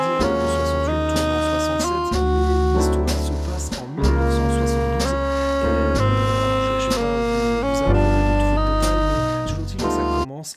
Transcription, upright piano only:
Already playing: F3 G#3 C4 D#4 F4 G4 G#4 C5 D#5 F5 G5 G#5
0.19 F#3 G#3 A#3 C#4 F4
2.74 F#3 A3 C4 D4
2.79 E4
3.98 C#3 G#3
4.04 A#3
4.08 F4
5.62 A#3 D#4 F4 C5
7.85 F3 G3 B3 D5
7.90 F4
9.79 G3 A3 B3 D#4

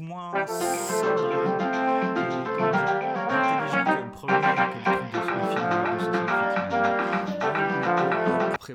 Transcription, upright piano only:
0.61 F3 F4 F5
0.89 A3 A4 C5
1.03 A3 A4 C5
1.31 A3 A4 C5
1.59 F3 F4 F5
1.87 A3 A4 C5
2.16 F3 F4 F5
2.45 A3 A4 C5
2.73 G3 G4 G5
2.87 G3 G4 G5
3.15 A#3 A#4 C#5
3.29 A#3 A#4 C#5
3.58 A#3 A#4 C#5
3.86 G3 G4 G5
4.28 G4 A#4 C5
4.43 G4 A#4 C5
4.57 G4 A#4 C5
4.86 G4 A#4 C5
5.14 F3 F4
5.42 A3 A4
5.71 F3 F4
5.99 A3 A4
6.13 F3 F4
6.42 D4 D5
6.71 A#3 A#4
6.85 D4 D5
6.99 F3 F4
7.27 D4 D5
7.42 G3 G4
7.69 B3 B4
7.98 G3 G4
8.26 B3 B4
8.41 G3 G4

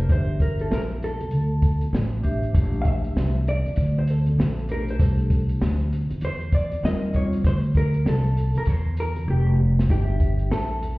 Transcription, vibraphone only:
0.09 D4 G4 C5 E5
2.23 D4 G4 C5 E5
2.54 A3 D4 G4 C5
4.69 A3 D4 G4 C5
4.99 A3 D4 G4 C5
6.83 G3 C4 F4 A#4
7.14 G3 C4 F4 C5
9.89 D4 G4 C5 D#5
9.97 E5

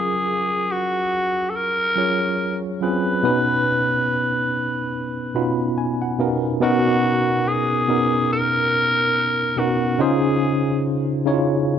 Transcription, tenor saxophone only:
Already playing: G#4
0.72 F#4
1.50 A4
1.56 A#4
2.83 B4
6.63 F#4
7.48 G#4
8.33 A#4
9.59 F#4
10.01 G#4

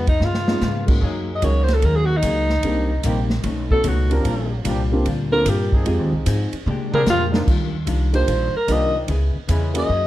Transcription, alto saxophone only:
0.09 D#4
0.25 F4
1.35 D#5
1.45 C#5
1.63 C5
1.74 A4
1.85 A#4
1.96 G#4
2.05 F#4
2.17 D#4
3.71 A4
3.88 F#4
5.32 A#4
5.49 G4
6.94 A#4
7.10 F4
8.15 C5
8.56 A#4
8.72 D#5
9.78 D#5

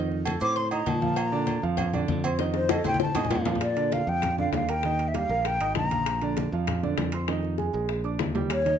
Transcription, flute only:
0.42 D6
0.57 C6
0.72 A#5
0.89 A5
1.18 A#5
2.56 C5
2.72 D#5
2.87 G5
3.02 A5
3.63 D5
3.93 F5
4.09 G5
4.40 F5
4.54 F5
4.70 G5
5.08 E5
5.16 F5
5.47 G5
5.77 A#5
8.53 C#5

